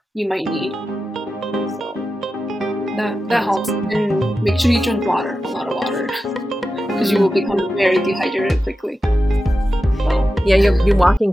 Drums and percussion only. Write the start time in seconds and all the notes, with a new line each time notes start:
3.68 high tom
3.83 high tom
3.95 mid tom
4.10 mid tom
4.21 mid tom
4.37 mid tom
4.48 floor tom
4.64 floor tom
5.82 cross-stick
6.09 cross-stick
6.36 cross-stick
6.63 cross-stick
7.16 cross-stick
7.96 cross-stick
8.23 cross-stick
8.50 kick, snare
9.03 kick
9.46 kick
9.84 kick
10.10 cross-stick
10.37 kick, cross-stick
10.64 cross-stick
10.91 cross-stick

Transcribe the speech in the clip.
you might need. So that that helps, and make sure you drink water, a lot of water, because mm. you will become very dehydrated quickly. So yeah, you'll be walking